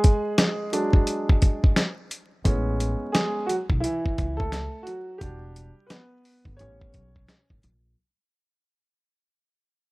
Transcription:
Already playing: G#3 G#4
0.04 kick, closed hi-hat
0.38 snare, closed hi-hat
0.72 F#3 G#3 D4, closed hi-hat
0.93 kick
1.07 closed hi-hat
1.29 kick
1.42 kick, closed hi-hat
1.64 kick
1.76 snare, closed hi-hat
2.11 closed hi-hat
2.44 A1 G#3 B3 C#4, kick, closed hi-hat
2.80 closed hi-hat
3.12 G#3 G#4, snare, closed hi-hat
3.46 F#3 F#4, closed hi-hat
3.70 B1, kick
3.80 E3 E4, closed hi-hat
4.06 kick
4.18 C#2, kick, closed hi-hat
4.37 A3 A4, kick
4.52 snare, closed hi-hat
4.83 F#4
4.87 F#3, closed hi-hat
5.18 E1 G3 F#4 G4, kick, closed hi-hat
5.22 D4
5.56 closed hi-hat
5.87 B4, snare, closed hi-hat
5.91 B3
6.25 open hi-hat
6.45 G1, kick
6.57 G3 B3 C#4 C#5, closed hi-hat
6.61 A1
6.81 kick
6.94 B1, kick, closed hi-hat
7.16 kick
7.28 snare, closed hi-hat
7.50 A1, kick
7.63 A#1, closed hi-hat

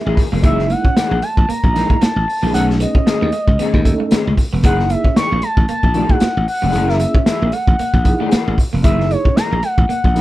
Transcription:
Already playing: E5
0.06 A1 E3 A#3 D#4 G#4
0.17 muted clean electric guitar stroke, kick, open hi-hat
0.32 F1 E3 A#3 D#4 G#4
0.42 F#1 E3 G#3 A#3 D#4 E4 G#4 E5, kick, closed hi-hat
0.58 muted clean electric guitar stroke, snare
0.70 A#3 F#5, closed hi-hat
0.85 C#4, kick
0.97 E3 A#3 D#4 G#4, muted clean electric guitar stroke, snare, closed hi-hat
1.11 A#1 A#3
1.22 A3 A5, closed hi-hat
1.37 A1, kick
1.49 A#3 A#5, muted slap bass stroke, closed hi-hat
1.64 A#1, muted clean electric guitar stroke, kick
1.74 E3 G#3 A#3 D#4 E4 G#4, snare, closed hi-hat
1.90 A3, kick
2.01 A#3 A5, muted slap bass stroke, snare, closed hi-hat
2.16 A1
2.28 muted clean electric guitar stroke, open hi-hat
2.42 A#1 E3 A#3 D#4 G#4
2.53 B1 D#3 A3 C#4 D#4 G#4 A4 F#5, closed hi-hat
2.69 muted clean electric guitar stroke, snare
2.80 B3 D#5, closed hi-hat
2.95 C#4, kick
3.06 D#3 A3 C#4 G#4, muted clean electric guitar stroke, snare, closed hi-hat
3.21 D#2 B3
3.32 A3, closed hi-hat
3.48 C#2, kick
3.59 D#3 A3 B3 C#4 G#4, muted slap bass stroke, closed hi-hat
3.74 D#2, muted clean electric guitar stroke, kick
3.84 A3 C#4 D#4 A4, kick, closed hi-hat
4.00 A3
4.11 D#3 A3 B3 C#4 G#4, muted slap bass stroke, snare, closed hi-hat
4.27 C#2
4.37 muted clean electric guitar stroke, kick, open hi-hat
4.53 F1 B3
4.63 F#1 E3 A#3 D#4 E4 G#4 F#5, kick, closed hi-hat
4.79 muted clean electric guitar stroke, snare
4.90 A#3 E5, closed hi-hat
5.04 C#4, kick
5.16 E3 A#3 D#4 G#4 C#6, muted clean electric guitar stroke, snare, closed hi-hat
5.32 A#1 A#3
5.42 A3 A5, closed hi-hat
5.57 A1, kick
5.68 A#3 A5, closed hi-hat
5.83 A#1, muted clean electric guitar stroke, kick
5.94 E3 A#3 D#4 E4 F#4 G#4, closed hi-hat
6.09 A3 F#5, kick
6.20 A#3, muted slap bass stroke, snare, closed hi-hat
6.37 A1
6.48 F#5, muted clean electric guitar stroke, open hi-hat
6.62 F1 E3 A#3 D#4 G#4
6.72 F#1 E3 A#3 C#4 D#4 E4 G#4 A#4, closed hi-hat
6.89 E5, muted clean electric guitar stroke, snare
7.00 A#3, closed hi-hat
7.15 C#4, kick
7.26 E3 A#3 D#4 G#4 E5, muted clean electric guitar stroke, snare, closed hi-hat
7.42 A#1 A#3
7.52 A3 F#5, closed hi-hat
7.67 A1, kick
7.79 A#3, muted slap bass stroke, closed hi-hat
7.94 A#1, muted clean electric guitar stroke, kick
8.04 A#3 D#4 E4 G#4, kick, closed hi-hat
8.20 E3 A3 A#3 D#4 G#4
8.31 E3 A#3 D#4 G#4, muted slap bass stroke, snare, closed hi-hat
8.48 A1
8.58 muted clean electric guitar stroke, kick, open hi-hat
8.73 F1 A#3
8.83 F#1 E3 A#3 D#4 E4 G#4 E5, kick, closed hi-hat
8.99 muted clean electric guitar stroke, snare
9.11 A#3 C#5, closed hi-hat
9.25 C#4, kick
9.36 E3 A#3 D#4 G#4 A#5, muted clean electric guitar stroke, snare, closed hi-hat
9.52 A#1 A#3
9.63 A3 F#5, closed hi-hat
9.78 A1, kick
9.89 A#3 F#5, muted slap bass stroke, closed hi-hat
10.04 A#1, muted clean electric guitar stroke, kick
10.14 E3 A#3 D#4 E4 G#4, snare, closed hi-hat

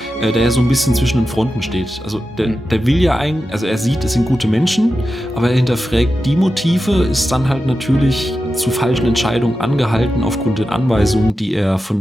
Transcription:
Already playing: C#4 C#5 C#6
0.14 C#2 C#3 G#3
0.39 C#2 G#3 F4, taiko
0.64 C#2 F3 C#4
0.89 C#2 G#3 F4 G#4 G#5, taiko
1.15 C#2 F3 C#4
1.40 C#2 C#3 G#3
1.65 C#2 G#3 F4, taiko
2.13 C#2 C#3 G#3, taiko low-mid
2.40 C#2 G#3 F4, taiko mid
2.65 C#2 F3 C#4, taiko low
2.90 F#1 F#2 A#3 C#4 C#5 F#5, taiko
3.15 F#1 F#2 C#4 F#4
3.40 F#1 F#2 A#4
3.65 F#1 F#2 F#4
3.90 F#1 F#2 C#4 F#4, taiko
4.15 F#1 F#2 F#4
4.40 F#1 F#2 A#4
4.65 F#1 F#2 F#4
4.90 G#1 G#2 F4 G#4 B4 D#5, taiko
5.16 G#1 G#2 A#4
5.41 G#1 G#2 B4
5.66 G#1 G#2 D#4 A#4
5.91 G#1 G#2 C#4 G#4, taiko
6.16 G#1 G#2 A#4
6.41 G#1 G#2 B3 B4
6.67 G#1 G#2 A#4
6.92 D#2 A#3 D#4 A#4, taiko
7.16 D#2 D#4 F#4
7.41 D#2 A#4
7.67 D#2 F#4
7.91 D#2 D#4 F#4, taiko
8.17 D#2 F#4
8.42 D#2 A#4
8.67 D#2 F#4
8.93 A#1 A#2 C#4 F4 C#5, taiko
9.19 A#1 A#2 F4
9.43 A#1 A#2 A#4
9.68 A#1 A#2 D#4 F4
9.92 A#1 A#2 C#4, taiko
10.19 A#1 A#2 F4
10.44 A#1 A#2 A#3 A#4
10.69 A#1 A#2 F4
10.94 F#1 F#2 C#4 F#4 C#5 F#5, taiko
11.20 F#1 F#2 F#4

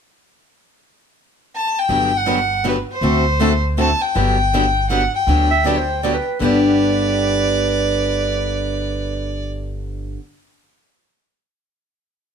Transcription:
1.56 A5
1.79 G5
1.89 G1 D3 F#3 B3 D4 G4
2.17 F#5
2.27 D3 F#3 B3 D4 G4
2.64 D3 F#3 B3 D4 G4
2.68 B4
2.92 C5
3.01 D2 D3 A3 C4 F#4 A4
3.40 D3 A3 C4 F#4 A4
3.78 D3 A3 C4 F#4 A4 A5
4.01 G5
4.15 G1 D3 F#3 B3 D4 G4
4.54 D3 F#3 B3 D4 G4
4.90 D3 F#3 B3 D4 G4 F#5
5.15 G5
5.27 D2 D3 F#3 B3 D4 G4
5.51 E5
5.66 D3 F#3 B3 D4 G4 D5
5.77 C5
6.03 D3 F#3 B3 D4 G4 D5
6.14 B4
6.39 G1 G2 D3 B3 D4 G4 B4 D5

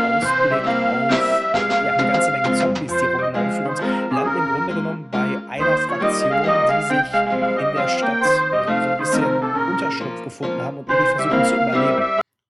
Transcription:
Already playing: A#3 F5
0.22 C2 E3 C5, kick, ride
0.50 G3 E5
0.64 G3 A#3 C4 E4 F5, ride
1.09 G3 A#3 C4 E4 E5, snare, ride
1.53 F2 G#3 F5, kick, snare
1.70 snare
1.98 F3 G#3 C4 F4, high tom
2.14 mid tom
2.21 G#2
2.44 G2 F3 G#3 C4 F4, mid tom
2.60 floor tom
2.67 F2
2.75 floor tom
2.89 F2 F3 C5
3.19 G3 D#5
3.34 F3 G#3 C4 F4 F5
3.65 D#3 C5
3.79 F3 G#3 C4 F4 A#4
4.11 C3 G#4
4.24 F2 C#3 A#4
4.69 G#3 A#3 C#4 F4
5.13 G#3 A#3 C#4 F4
5.57 D#2 D#3 C5
5.89 F3 C#5
6.00 G3 A#3 D#4 F4 D#5
6.30 G#3 F5
6.44 G3 A#3 D#4 F4 D#5
6.69 G#3 F5
6.88 C2 C4 G5
7.13 G#3 F5
7.26 G#3 F5
7.30 F3 G3 C4 F4
7.42 G#3 F5
7.56 G3 D#5
7.76 F3 G3 C4 F4 F5
8.01 A#3 G5
8.21 F2 D#3 C5
8.52 G3 D#5
8.67 F3 A3 C4 D#4 F5
8.99 D#3 C5
9.11 D#3 F3 A3 C4 D#4 A#4
9.42 C3 A4
9.55 A#1 C#3 A#4
9.99 F3 A#3 C#4 F4
10.43 F3 A#3 C#4 F4
10.87 C2 E3 C5
11.18 G3 E5
11.29 G3 A#3 C4 E4 F5
11.72 G3 A#3 C4 E4 E5
11.97 G3 E5
12.18 F2

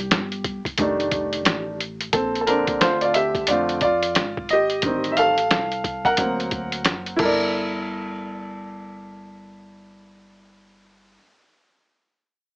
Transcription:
Already playing: G4
0.11 G1, snare, closed hi-hat
0.32 closed hi-hat
0.44 kick, closed hi-hat
0.65 muted upright bass stroke, kick, closed hi-hat
0.78 F1 D#3 G3 A3 D4, kick, closed hi-hat
1.00 closed hi-hat
1.11 kick, closed hi-hat
1.33 closed hi-hat
1.45 A1, snare, closed hi-hat
1.80 closed hi-hat
2.01 closed hi-hat
2.13 A#1 C4 A4, kick, closed hi-hat
2.35 closed hi-hat
2.41 A4
2.47 D3 C4 D4 A4 A#4, closed hi-hat
2.67 kick, closed hi-hat
2.81 D2 F4 C5, snare, closed hi-hat
3.01 F4 D5, closed hi-hat
3.14 G4 E5, closed hi-hat
3.35 kick, closed hi-hat
3.47 F2 D3 A3 C4 F4 D5, closed hi-hat
3.69 closed hi-hat
3.81 F4 D5, kick, closed hi-hat
4.03 closed hi-hat
4.15 G#1, snare, closed hi-hat
4.37 kick
4.49 G4 D#5, closed hi-hat
4.70 closed hi-hat
4.82 A1 D#3 G3, kick, closed hi-hat
4.86 C4
5.04 closed hi-hat
5.12 E5
5.17 A4 F5, closed hi-hat
5.38 closed hi-hat
5.51 C2, snare, closed hi-hat
5.72 closed hi-hat
5.84 kick, closed hi-hat
6.05 A#4 F#5, kick, closed hi-hat
6.17 D2 F#3 A#3 C4, kick, closed hi-hat
6.40 closed hi-hat
6.51 kick, closed hi-hat
6.72 closed hi-hat
6.85 F#1, snare, closed hi-hat
7.06 closed hi-hat
7.16 G1 E4 A4, kick, crash
7.23 A#4 D5

